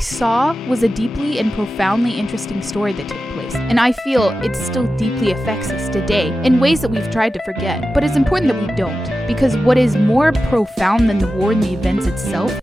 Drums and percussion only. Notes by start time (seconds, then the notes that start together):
10.35 kick, closed hi-hat
10.56 closed hi-hat
10.77 snare, closed hi-hat, tambourine
10.99 kick, closed hi-hat
11.10 snare
11.19 kick, closed hi-hat
11.41 closed hi-hat
11.62 snare, closed hi-hat, tambourine
11.83 kick, closed hi-hat
12.04 kick, closed hi-hat
12.26 closed hi-hat
12.47 snare, closed hi-hat, tambourine